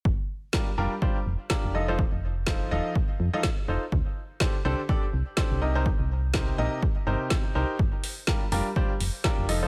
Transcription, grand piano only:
X:1
M:4/4
L:1/16
Q:"Swing 16ths" 1/4=124
K:Gm
V:1 name="Grand piano"
z4 [G,DFGB] z [G,DFGB] z [G,DFGc] z3 [DFGB]2 [F,EFAe] [F,EFAc] | z4 [F,EFAc]2 [F,EFAe]2 z3 [F,EFAe] z2 [EFAc] z | z4 [D,DGAc] z [D,DGAc] z [D,DGAd] z3 [DGAc]2 [C,EGBe] [C,EGBc] | z4 [C,EGBc]2 [C,EGBe]2 z2 [C,EGBc]4 [EGBc]2 |
z4 [G,DFGB] z [G,DFGB] z [G,DFGc] z3 [DFGB]2 [F,EFAe] [F,EFAc] |]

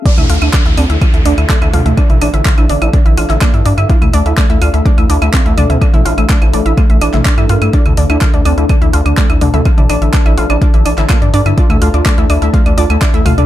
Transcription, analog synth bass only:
X:1
M:4/4
L:1/16
Q:1/4=125
K:Dm
V:1 name="Analog synth bass" clef=bass
z D,, D,, D,, z D,, D,, D,, z D,, D,, D,, z D,, D,, D,, | z A,,, A,,, A,,, z A,,, A,,, A,,, z A,,, A,,, A,,, z G,, G,, G,, | z D,, D,, D,, z D,, D,, D,, z D,, D,, D,, z D,, D,, D,, | z A,,, A,,, A,,, z A,,, A,,, A,,, z A,,, A,,, A,,, z G,, G,, G,, |
z D,, D,, D,, z D,, D,, D,, z D,, D,, D,, z D,, D,, D,, | z A,,, A,,, A,,, z A,,, A,,, A,,, z A,,, A,,, A,,, z G,, G,, G,, | z D,, D,, D,, z D,, D,, D,, z D,, D,, D,, z D,, D,, D,, |]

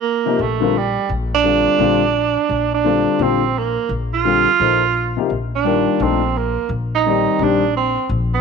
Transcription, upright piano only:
X:1
M:4/4
L:1/8
Q:"Swing" 1/4=171
K:Eblyd
V:1 name="Upright piano"
z [C,F,B,EG] z [D,G,CFB] z4 | [D,G,CFA]2 [D,G,CFA] z4 z | [D,G,CFA]2 [D,G,CFc] z4 z | [D,G,CFA] z [F,B,EAc] z2 [C,F,B,EG] z2 |
[E,G,B,FB]2 [F,A,DEA] z4 z | [E,G,CGd]2 [E,G,CDG] z4 z |]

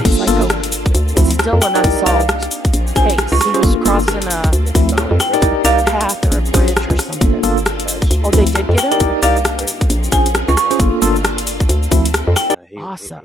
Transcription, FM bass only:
X:1
M:4/4
L:1/16
Q:"Swing 16ths" 1/4=134
K:Gm
V:1 name="FM bass" clef=bass
G,,, z G,,,6 D,,2 D,,3 F,, z2 | C,, z C,,4 z2 B,,,2 B,,,3 _D,, z2 | G,,, z G,,,6 D,,2 D,,3 F,, z2 | C,, z C,,4 z2 B,,,2 B,,,3 _D,, z2 |
G,,, z G,,,6 D,,2 D,,3 F,, z2 | C,, z C,,4 z2 B,,,2 B,,,3 _D,, z2 | G,,, z G,,,6 D,,2 D,,3 F,, z2 |]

